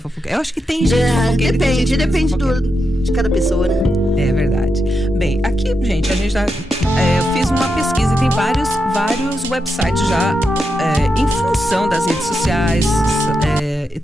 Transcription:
0.80 F3 C4
0.84 F1 E4 A4
3.08 C4 A4
3.31 E4 C5
3.46 F4 D5
3.69 G4 E5
3.80 G3 D4
3.85 G1 F4 A#4
6.10 snare
6.48 snare
6.71 snare
6.80 F1 F3 C4, kick, crash
6.85 A4 E5
7.21 closed hi-hat
7.42 G1 F4, kick, closed hi-hat
7.56 closed hi-hat
7.61 snare
7.80 closed hi-hat
7.95 F1 G4, kick, closed hi-hat
8.17 closed hi-hat
8.31 closed hi-hat
8.35 A4
8.54 kick
8.71 closed hi-hat
8.94 closed hi-hat
9.08 snare, closed hi-hat
9.31 closed hi-hat
9.44 closed hi-hat
9.67 closed hi-hat
9.81 G1 F3 A#3, kick, closed hi-hat
9.85 D4 G4 A#4
10.04 snare, closed hi-hat
10.20 closed hi-hat
10.41 kick, closed hi-hat
10.46 G4
10.56 closed hi-hat
10.60 snare
10.95 G1 A4, kick, closed hi-hat
11.16 closed hi-hat
11.31 closed hi-hat
11.35 A#4
11.54 kick, closed hi-hat
11.70 closed hi-hat
11.94 closed hi-hat
12.07 C5, snare, closed hi-hat
12.22 A#4
12.31 A4, snare, closed hi-hat
12.40 D3 A#4
12.44 A1 A3 D4, kick, closed hi-hat
12.49 G4
12.67 closed hi-hat
12.81 A4, closed hi-hat
13.04 snare, closed hi-hat
13.20 closed hi-hat
13.41 G1, kick, closed hi-hat
13.46 F4
13.56 closed hi-hat

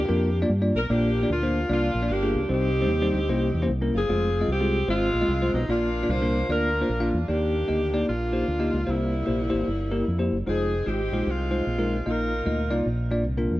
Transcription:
Already playing: A#3 D4 G4
0.08 F2 A#3 D4 F4 A#4
0.42 A#3 D4 F4 D5
0.50 G2
0.62 A#3 D4 F4 D5
0.75 B1 A#4
0.90 A#1 A#2 A#3 D4 F4 G4 D5
1.23 A#3 D4 F4 D5
1.29 D2 A#3 D4 F4
1.43 A#3 D4 F4 C5
1.69 C2 A#3 D4 F4 D5
1.94 A#1
2.02 A#3 D4 F4 D5
2.09 G1 A#3 D4 G4
2.23 A#3 D4 F4 G#4
2.35 C#2
2.49 C2 C3 G3 C4 D#4 G4 C5
2.81 G3 C4 D#4 C5
2.89 D#2
3.02 G3 C4 D#4 C5
3.14 D2
3.29 C2 C3 A#3 C#4 E4 C5
3.54 E2
3.62 A#3 C#4 E4 C5
3.69 C2
3.81 A#3 C#4 E4 A#4
3.93 F#1 C4 F4 G#4
4.09 F1 G#3 C4 F4 C5
4.41 G#3 C4 F4 D#5
4.48 C2 C4 G4
4.61 G#3 C4 F4 G#4
4.88 G#1 G#3 C4 F4 C5
5.14 A#1
5.21 G#3 C4 F4 D#5
5.28 C2
5.42 G#3 C4 F4 C5
5.54 B1 D#4
5.69 A#1 A#2 A#3 D4 F4 D5
6.03 A#3 D4 F4 D5
6.09 C2 F4 C5
6.22 A#3 D4 F4 A#4
6.49 D2 A#3 D4 F4 A#4 D5
6.81 A#3 D4 F4 C5
6.89 A#1
7.00 A#3 D4 F4 F5
7.14 E2
7.28 D#2 D#3 A#3 D4 D#4 G4 D5
7.68 D2 A#3 D#4 G4 D#5
7.93 A#3 D#4 G4 D5
8.08 A#1 A#3 D4 F4
8.32 A#3 D#4 G4 C5
8.48 D2
8.59 A#3 D#4 G4 D#5
8.73 C#2
8.86 C2 C3 G3 A#3 E4 G4 C5
8.91 A#3
9.26 A#1 A#3 E4 G4 C5
9.50 G#1 A#3 E4 G4 C5
9.67 G1
9.91 A#3 E4 G4 A#4
10.08 F2
10.19 A#3 E4 G4 C5
10.31 F#1
10.46 F1 G#3 C4 D#4 F4 G#4 C5
10.86 G#1 G#3 C4 D#4 F4 G4
11.11 A#1 G#3 D#4 F4 C5
11.27 C2 G#3 C4 F4
11.51 G#3 D#4 F4 C5
11.67 A#1
11.79 G#3 D#4 F4 A#4
12.06 A#1 A#2 A#3 D#4 F4 A#4 D#5
12.45 D2 A#3 D#4 F4 D#5
12.71 C2 A#3 D#4 F4 D5
12.86 A#1 A#2
13.11 A#3 D4 F4 D5
13.26 C2
13.38 A#3 D4 F4 A#4
13.51 E2

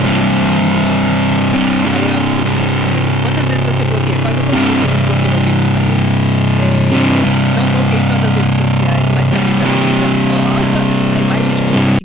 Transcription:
0.04 C2 G2 C3
1.54 C2 G2 C3
1.84 C2 G2 C3
2.44 C2 G2 C3
4.52 C2 G2 C3
4.83 C2 G2 C3
6.92 C2 G2 C3
7.23 C2 G2 C3
9.33 C2 G2 C3
9.62 C2 G2 C3
11.73 C2 G2 C3

